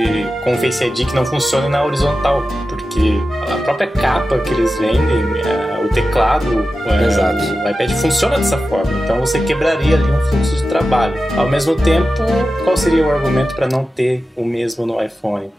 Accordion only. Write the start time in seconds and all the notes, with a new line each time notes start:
0.07 F5
1.05 D5
1.37 A#4
1.70 C5
2.03 D5
3.30 D#5
3.96 D5
4.47 C5
4.96 A#4
5.45 A4
5.94 A#4
6.43 D5
6.75 F5
7.73 G5
7.90 F5
8.87 D#5
9.20 A#4
9.52 C5
9.86 D5
11.14 D#5
11.81 D5
12.31 C5
12.80 A#4
13.12 D5
13.62 D#5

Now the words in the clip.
com Face ID que não funciona na horizontal porque a própria capa que eles vendem, uh, o teclado, uh, o iPad funciona dessa forma. Então você quebraria ali um fluxo de trabalho. Ao mesmo tempo, qual seria o argumento para não ter o mesmo no iPhone?